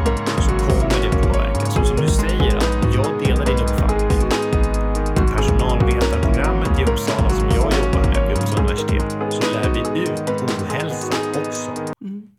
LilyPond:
<<
  \new Staff \with { instrumentName = "Ambient pad" } { \time 4/4 \key gis \minor \tempo 4 = 141 <ais' cis'' fis'' cis'''>1 | <b dis'' gis'' dis'''>1~ | <b dis'' gis'' dis'''>1 | <ais' cis'' fis'' cis'''>1~ |
<ais' cis'' fis'' cis'''>1 | <b dis' gis' dis''>1~ | <b dis' gis' dis''>1 | }
  \new Staff \with { instrumentName = "Felt piano" } { \time 4/4 \key gis \minor ais'4 fis'8. e'16 fis'4 cis''4 | gis'8 ais'4 gis'8 b'8 fis'8 gis'8 r8 | b'4 gis'8. fis'16 gis'2 | fis'8 gis'4 fis'8 ais'8 e'8 fis'8 r8 |
ais'4 fis'8. e'16 fis'4 cis''4 | gis'8 ais'4 gis'8 b'8 fis'8 gis'8 r8 | b'4 gis'8. fis'16 gis'2 | }
  \new Staff \with { instrumentName = "Grand piano" } { \clef bass \time 4/4 \key gis \minor <gis, cis ais cis'>8 cis8 fis8 ais8 cis'8 ais4 cis8 | gis,8 dis8 gis8 b8 dis'8 b4 dis8 | gis,8 dis8 gis8 b8 dis'8 b4 dis8 | gis,8 cis8 fis8 ais8 cis'8 ais4 cis8 |
gis,8 cis8 fis8 ais8 cis'8 ais4 cis8 | gis,8 dis8 gis8 b8 dis'8 b4 dis8 | gis,8 dis8 gis8 b8 dis'8 b4 dis8 | }
  \new Staff \with { instrumentName = "808-style bass" } { \clef bass \time 4/4 \key gis \minor b,,16 r8 gis,,8. gis,,4 gis,,4 gis,8 | gis,,8 dis16 gis,,8. gis,,8 ais,,8 gis,8 r8 b,,8~ | b,,8. gis,,8. gis,,8 r8 gis,,4. | gis,,8. gis,,8. b,,8. dis,16 gis,,4 dis,8 |
b,,16 r8 gis,,8. gis,,4 gis,,4 gis,8 | r1 | r1 | }
  \new DrumStaff \with { instrumentName = "Drums" } \drummode { \time 4/4 hh16 hh16 <hc hh sn>16 <hh bd>16 hh16 hh16 <hho bd>16 hh16 <hc hh sn>16 hh16 <hh bd>16 <hh bd>16 hh8 hh32 hh32 hh32 hh32 | <hh bd>16 hh16 hh16 <hh bd>16 hh16 hh16 bd16 hh16 <hc hh sn>16 hh16 <hh bd>16 hh16 hh8 <hh bd>16 hh16 | hh16 hh16 hh16 <hh bd>16 hh16 hh16 <hho bd>16 hh16 <hc hh sn>16 hh16 <hh bd>16 hh16 hh8 hh16 hh16 | <hh bd>16 hh16 hh16 <hh bd>16 hh16 hh16 bd16 hh16 <hc hh sn>16 hh16 <hh bd>16 hh16 hh8 <hh bd>16 hh16 |
hh16 hh16 <hc hh sn>16 <hh bd>16 hh16 hh16 <hho bd>16 hh16 <hc hh sn>16 hh16 <hh bd>16 <hh bd>16 hh8 hh32 hh32 hh32 hh32 | <hh bd>16 hh16 hh16 <hh bd>16 hh16 hh8 hh16 <hc hh sn>16 hh16 <hh bd>16 hh16 hh8 hh16 hh16 | hh16 hh16 <hc hh sn>16 hh16 hh16 hh8 hh16 <hc hh sn>16 hh16 hh16 hh16 hh8 hh16 hh16 | }
>>